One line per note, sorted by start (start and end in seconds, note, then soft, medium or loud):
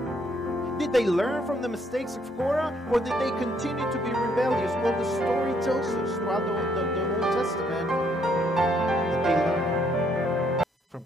0.00 0.11 C2 soft
0.00 0.11 A#3 soft
0.00 0.11 C4 soft
0.00 0.10 G4 soft
0.06 0.46 F2 soft
0.06 1.65 F4 medium
0.45 1.22 A3 soft
0.45 1.22 C4 soft
0.45 1.22 F4 soft
1.25 1.98 A3 soft
1.25 1.99 C4 soft
1.25 1.98 F4 soft
2.02 2.36 A3 soft
2.02 2.37 C4 soft
2.02 2.37 F4 soft
2.40 4.47 F2 soft
2.62 3.01 C4 soft
2.87 3.25 A3 soft
3.09 3.34 G3 soft
3.09 4.47 A4 medium
3.09 3.76 D5 medium
3.09 3.76 A5 medium
3.09 3.80 D6 medium
3.34 3.71 A3 soft
3.57 3.95 C3 soft
3.80 4.18 C4 soft
3.80 4.14 C5 soft
3.80 4.14 A5 soft
3.80 4.15 C6 medium
4.05 4.42 A3 soft
4.14 4.49 A#4 medium
4.14 4.51 A#5 medium
4.28 4.52 C3 soft
4.51 6.52 F2 medium
4.51 4.84 A4 medium
4.51 5.21 D5 medium
4.51 4.86 A5 medium
4.76 5.12 A#3 soft
4.85 5.18 G4 medium
4.85 5.20 G5 medium
4.99 5.35 G3 soft
5.19 5.44 F3 soft
5.19 6.52 F4 soft
5.19 5.55 C5 medium
5.19 6.52 D5 medium
5.19 6.56 F5 medium
5.43 5.79 G3 soft
5.53 5.89 A#4 medium
5.65 6.02 F3 soft
5.88 6.24 A#3 soft
5.88 7.26 A4 medium
6.11 6.47 G3 soft
6.34 6.56 F3 soft
6.56 8.55 E2 medium
6.80 7.15 C4 soft
7.01 7.37 G3 soft
7.22 7.45 F3 soft
7.22 7.57 G4 medium
7.22 7.86 D5 medium
7.22 7.87 G5 medium
7.22 7.90 D6 medium
7.46 7.82 G3 soft
7.58 7.91 A#4 medium
7.68 8.05 E3 soft
7.89 8.27 C4 soft
7.89 9.25 C5 medium
7.89 8.22 C5 medium
7.89 8.22 G5 medium
7.89 8.24 C6 medium
8.14 8.50 G3 soft
8.23 8.56 A#4 medium
8.23 8.58 A#5 medium
8.36 8.59 E3 medium
8.57 10.57 F2 medium
8.57 8.90 A4 medium
8.57 8.90 F5 medium
8.57 8.91 A5 medium
8.79 9.16 A3 medium
8.88 9.22 G4 medium
8.88 9.24 G5 medium
9.02 9.39 F3 soft
9.23 9.48 E3 soft
9.23 10.57 F4 medium
9.23 10.57 C5 medium
9.23 9.60 D5 medium
9.23 10.59 F5 medium
9.47 9.84 F3 medium
9.59 9.93 C5 medium
9.71 10.07 C3 medium
9.94 10.30 A3 soft
9.94 10.27 D5 medium
10.16 10.52 F3 medium
10.25 10.59 C5 medium
10.38 10.62 C3 soft
10.59 10.63 F2 medium
10.59 10.63 A4 medium
10.59 10.63 D5 medium
10.59 10.63 F5 medium
10.59 10.63 A5 medium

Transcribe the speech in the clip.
Did they learn from the mistakes of Korah or did they continue to be rebellious? Well, the story tells us throughout the, the, the Old Testament that they learned from